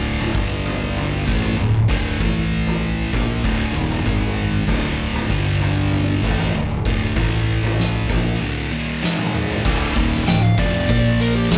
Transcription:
Already playing: D1 D2 A2 D3
0.20 floor tom
0.34 G1 G2 D3 G3, kick
0.66 floor tom
0.97 floor tom
1.27 A1 A2 E3 A3, kick, mid tom
1.43 floor tom
1.57 D1 D2 A2, mid tom
1.74 mid tom
1.88 D1 D2 A2 D3, kick
2.19 A1 A2 E3 A3, kick, floor tom
2.67 floor tom
3.13 A#1 A#2 F3 A#3, kick, floor tom
3.44 D1 D2 A2 D3, kick, floor tom
3.75 D#1 D#2 A#2 D#3, mid tom
3.91 floor tom
4.06 G#1 G#2 D#3 G#3, kick, mid tom
4.21 mid tom
4.67 D1 D2 A2 D3, kick, floor tom
5.15 floor tom
5.30 G1 G2 D3 G3, kick
5.61 floor tom
5.91 floor tom
6.23 A1 A2 E3 A3, kick, mid tom
6.38 floor tom
6.54 D1 D2 A2, mid tom
6.70 mid tom
6.85 D1 D2 A2 D3, kick
7.16 A1 A2 E3 A3, kick, floor tom
7.63 floor tom
7.80 snare
8.09 A#1 A#2 F3 A#3, kick, floor tom
8.40 D2 A2 D3
8.71 D#2 A#2 D#3
9.02 G#2 D#3 G#3, snare
9.18 high tom
9.34 mid tom
9.50 floor tom
9.64 D1 D2 A2 D3, kick, crash
9.81 closed hi-hat
9.95 D#1 D#2 A#2 D#3, kick, closed hi-hat
10.12 snare, closed hi-hat
10.27 D1 D2 A2 G5, snare, closed hi-hat
10.43 F5
10.58 F1 F2 C3 F3 D5, kick, closed hi-hat
10.74 closed hi-hat
10.88 A#1 A#2 F3 A#3, kick, closed hi-hat
11.20 A#4, closed hi-hat
11.35 G4
11.50 G#1 G#2 D#3 G#3 G#4, snare, closed hi-hat

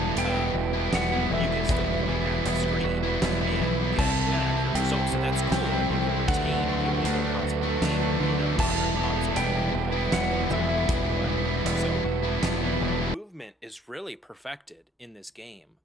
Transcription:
Already playing: E1 E3 G3 B3 E4 E5 A5 B5
0.00 G3 B3
0.16 E1 E3 G3 B3 E4 B4 G5, closed hi-hat
0.36 G3 B3 E4
0.54 E1, muted distorted electric guitar stroke
0.73 G3 B3 E4
0.92 E1 B3 F#5, snare, closed hi-hat
1.12 G3 B3 E4
1.30 E1 E3 G3 B3 A4 E5
1.34 E4
1.50 G3 B3 E4
1.69 E1 E3 G3 B3 E4 B4, kick, closed hi-hat
2.08 E3 G3 B3 E4
2.26 G3 B3 E4
2.45 E1 E3 G3 B3 E4 B4, closed hi-hat
2.65 G3 B3 E4
2.84 E1 F#4 B4, muted distorted electric guitar stroke
3.03 G3 B3 E4
3.21 E1 B3, snare, closed hi-hat
3.41 G3 B3 E4
3.60 B1 E3 G3 B3 E4 B4
3.79 G3 B3 E4
3.98 C2 C3 G3 C4 E4 G4 C5 E5 A5 C6, kick, crash
4.36 C3 E3 G3 C4 E4
4.55 G3 C4 E4
4.75 C2 C3 G3 C4 E4 C5 G5, closed hi-hat
4.93 G3 C4 E4
5.13 C2 E4 C5, muted distorted electric guitar stroke
5.32 G3 C4 E4
5.51 C2 C4 G5, snare, closed hi-hat
5.71 G3 C4 E4
5.89 C2 C3 E3 G3 C4 E4 A4
6.08 G3 C4 E4
6.28 D2 D3 F#3 A3 D4 A4 B4 D5 F#5 D6, kick, closed hi-hat
6.66 D3 F#3 A3 D4
6.86 F#3 A3 D4
7.04 D2 D3 F#3 A3 D4 B4, closed hi-hat
7.23 F#3 A3 D4
7.43 D2 F#4 B4, muted distorted electric guitar stroke
7.63 F#3 A3 D4
7.81 D2 D4, snare, closed hi-hat
8.01 F#3 A3 D4
8.20 D2 D3 F#3 A3 D4 B4
8.39 F#3 A3 D4
8.58 E1 E3 G3 B3 E4 E5 A5 B5, kick, crash
8.97 E3 G3 B3 E4
9.15 G3 B3 E4
9.35 E1 E3 G3 B3 E4 B4 G5, closed hi-hat
9.54 G3 B3 E4
9.74 E1 B4, muted distorted electric guitar stroke
9.92 G3 B3 E4
10.12 E1 B3 F#5, snare, closed hi-hat
10.31 G3 B3 E4
10.50 E1 E3 G3 B3 E4 A4 E5
10.69 G3 B3 E4
10.89 E1 E3 G3 B3 E4 B4 A5, kick, closed hi-hat
11.27 E3 G3 B3 E4
11.45 G3 B3 E4
11.65 E1 E3 G3 B3 E4 B4, closed hi-hat
11.84 G3 B3 E4
12.04 E1 F#4 B4, muted distorted electric guitar stroke
12.23 G3 B3 E4
12.42 E1 B3, snare, closed hi-hat
12.61 G3 B3 E4
12.80 E1 E3 G3 B3 E4
13.01 G3 B3 E4

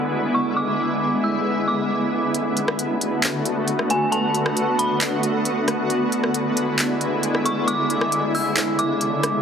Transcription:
Already playing: D3 G#3 B3 E4 D5 G#5
0.34 C#6
0.56 C#4 D6
1.24 E6
1.68 D6
2.34 D3 A3 B3 D4 F#4 B4 A5, closed hi-hat
2.57 closed hi-hat
2.68 cross-stick
2.79 closed hi-hat
3.01 closed hi-hat
3.23 clap, closed hi-hat
3.45 closed hi-hat
3.68 closed hi-hat
3.79 cross-stick
3.90 G#5, closed hi-hat
4.12 A5 B5, closed hi-hat
4.34 closed hi-hat
4.46 cross-stick
4.57 closed hi-hat
4.79 B5, closed hi-hat
5.01 clap, closed hi-hat
5.23 closed hi-hat
5.45 closed hi-hat
5.68 cross-stick, closed hi-hat
5.90 G#3 E4 D5 G#5, closed hi-hat
6.12 closed hi-hat
6.24 cross-stick
6.34 closed hi-hat
6.57 closed hi-hat
6.79 clap, closed hi-hat
7.01 closed hi-hat
7.23 closed hi-hat
7.35 cross-stick
7.46 C#6, closed hi-hat
7.67 C#3 D6, closed hi-hat
7.90 closed hi-hat
8.01 cross-stick
8.12 closed hi-hat
8.35 E6, open hi-hat
8.57 clap, closed hi-hat
8.79 D6, closed hi-hat
9.01 closed hi-hat
9.23 cross-stick, closed hi-hat

